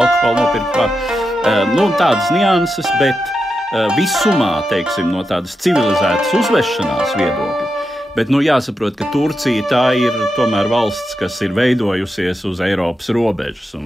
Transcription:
0.00 F4 F5
0.35 D4 D5
0.67 D5
0.72 C4 C5
1.09 A#3 A#4
1.44 C4 C5
1.78 D4 D5
2.12 F4 F5
2.84 G4 G5
3.27 G5
3.34 A#5
3.42 G5
3.50 A#5
3.58 G5
3.68 A#5
3.76 G5
3.84 A#5
3.89 G4 G5
4.14 F4 F5
4.19 F4 D5
4.25 F5
4.32 D4 D5
4.86 F4
5.67 F5
5.76 D4 D5
5.83 D4
5.90 D4
5.96 D4
6.03 D4
6.10 D4 C5
6.19 D4
6.25 D4
6.35 D4
6.44 A#3
6.49 A#4
6.82 D4 D5
7.00 C4
7.07 C5
7.13 F5
7.19 C4
7.24 D5
7.43 D4
9.01 D4 D5

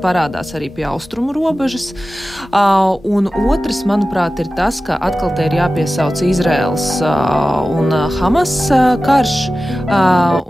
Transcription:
Already playing: D#2 A#4 C5 D#5
1.50 F3
3.32 C4 G4 F5 G5 A#5
3.92 G#5
4.51 G5
5.05 G2 B4 D5 F#5
5.31 D3
5.52 G3 G5
5.76 B3
5.99 G3 E5
6.24 D4
6.44 B3 B4 D5 F#5
6.69 G3
6.90 B3 G5
7.12 G3
7.34 B3 E5
7.58 G3
7.76 B3 G4 B4 D5
8.01 G3
8.21 B3
8.43 D3
8.60 G3 G5
8.82 D3
9.02 D2 C5 D5 F#5
9.25 A2
9.47 F#3
9.68 B3
9.88 C4 E5
10.10 E4
10.30 F#4 A4 B4 D5

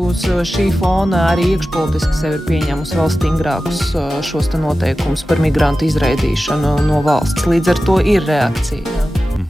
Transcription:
Already playing: A#1 D3 G#3 A#3 F4 D6
0.09 shaker
0.24 A#2 D4 F4 G#4 A#4 D5, kick, snare, clap, closed hi-hat, shaker
0.39 shaker
0.54 A#1 D4 F4 G#4 A#4 D5, open hi-hat, shaker
0.69 E2, shaker
0.83 D#2 D#3 C#4 D#4 F#4 A#4 C#5 C#6, kick, closed hi-hat, shaker
0.98 shaker
1.13 D#2, open hi-hat, shaker
1.28 C#4 D#4 F#4 A#4 C#5 C#6, shaker
1.43 D#3, kick, snare, clap, closed hi-hat, shaker
1.58 shaker
1.72 C#4 D#4 F#4 A#4 C#5 D#6, open hi-hat, shaker
1.87 D#2, shaker
2.02 D#3 C#4 D#4 F#4 A#4 C#5 F#6, kick, closed hi-hat, shaker
2.17 shaker
2.32 open hi-hat, shaker
2.47 D#2, shaker
2.62 D#3 C#4 D#4 F#4 A#4 C#5 F6, kick, snare, clap, closed hi-hat, shaker
2.77 shaker
2.91 F#2 C#4 D#4 F#4 A#4 C#5, open hi-hat, shaker
3.06 F#2, shaker
3.21 F2 G#3 C4 D#4 F4 G#4 C5 D#6, kick, closed hi-hat, shaker
3.36 shaker
3.51 open hi-hat, shaker
3.65 F3 C4 D#4 F4 G#4 C5, shaker
3.80 F2 F6, kick, snare, clap, closed hi-hat, shaker
3.95 shaker
4.10 C4 D#4 F4 G#4 C5, open hi-hat, shaker
4.25 clap, shaker
4.40 C4 D#4 F4 G#4 C5, kick, closed hi-hat, shaker
4.55 shaker
4.70 F2, open hi-hat, shaker
4.84 shaker
4.99 F3 C4 D#4 F4 G#4 C5, kick, snare, clap, closed hi-hat, shaker
5.14 shaker
5.29 F2 C4 D#4 F4 G#4 C5, open hi-hat, shaker
5.44 A1, shaker
5.58 G#1 D#3 C4 D#4 G4 G#4 C5 G5 C6, kick, closed hi-hat, shaker
5.73 shaker
5.88 G#1, open hi-hat, shaker
6.03 C4 D#4 G4 G#4 C5 C6, shaker
6.18 G#2, kick, snare, clap, closed hi-hat, shaker
6.33 shaker
6.47 C4 D#4 G4 G#4 C5 D#6, open hi-hat, shaker
6.63 G#1, shaker
6.77 G#2 C4 D#4 G4 G#4 A#4 G6, kick, closed hi-hat, shaker
6.93 shaker
7.08 F6, open hi-hat, shaker
7.22 G#1, shaker
7.37 G#2 C4 D#4 G4 G#4 A#4 D#6, kick, snare, clap, closed hi-hat, shaker
7.52 shaker
7.66 A#1 D3 A#3 D4 F4 G#4 A#4 D6, open hi-hat, shaker
7.82 B1, shaker
7.96 A#1, kick, closed hi-hat, shaker
8.11 shaker
8.26 open hi-hat, shaker
8.41 A#2 A#3 D4 F4 G#4 A#4, shaker
8.56 A#1, kick, snare, clap, closed hi-hat, shaker
8.71 shaker
8.85 A#3 D4 F4 G#4 A#4, open hi-hat, shaker
9.00 shaker
9.15 A#3 D4 F4 G#4 C5, kick, closed hi-hat, shaker
9.30 shaker

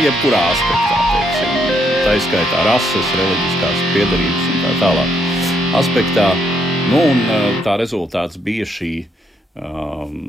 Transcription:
Already playing: A#2 F3 A#3
0.50 A#2 F3 A#3
0.62 C6
0.73 A#2 F3 A#3 A#5
0.86 G#5
0.97 A#5
1.09 G#5
1.19 F2 C3 F3 F5
1.34 D#5
1.44 F5
1.55 D#5
1.69 C5
2.36 F2 C3 F3
2.57 F2 C3 F3
3.03 F2 C3 F3

